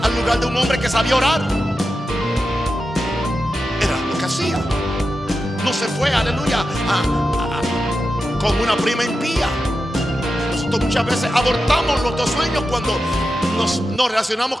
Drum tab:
HH |x-x-x-x-x-x-x-x-|x-x-x-x-x-x-----|x-x-x-x-x-x-x-x-|x-x-x-x-x-x-x-x-|
SD |----o--o----o---|----o-------o---|----o--o----o---|----o------oo---|
T2 |----------------|--------------o-|----------------|----------------|
FT |----------------|---------------o|----------------|----------------|
BD |o-o-------o-----|o-o-------o-----|o-o-------o-----|o-o-------o-----|

HH |x-x-x-x-x-x-x-x-|x-x-x-x-x-x-x-x-|
SD |----o--o----oo--|----o-------oo--|
T2 |----------------|----------------|
FT |----------------|----------------|
BD |o-o-------o-----|o-o-------o-----|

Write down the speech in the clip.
al lugar de un hombre que sabía orar. Era lo que hacía. No se fue, aleluya, con una prima impía. Nosotros muchas veces abortamos nuestros sueños cuando nos, relacionamos